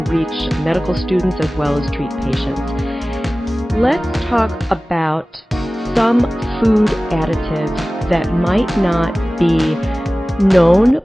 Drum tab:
CC |----------------|----------------|----------------|x---------------|
HH |x-xxx-xxx-xxx-ox|x-xxx-xxx-xxx-ox|x-xxx-xx--------|x-xxx-xxx-xxx-xx|
CP |----------------|----------------|----x-----------|----x-------x---|
SD |----o-------o---|----o-------o---|----o---o-------|----o-------o---|
BD |o---o---o---o---|o---o---o---o---|o---o---o-------|o-----o-o-o-----|

CC |----------------|----------------|
HH |x-xxx-xxx-xxx-xx|x-xxx-xxx-xxx-xx|
CP |----x-------x---|----x-------x---|
SD |----o-------o---|----o-------o---|
BD |o-----o-o-o-----|o-----o-o-o-----|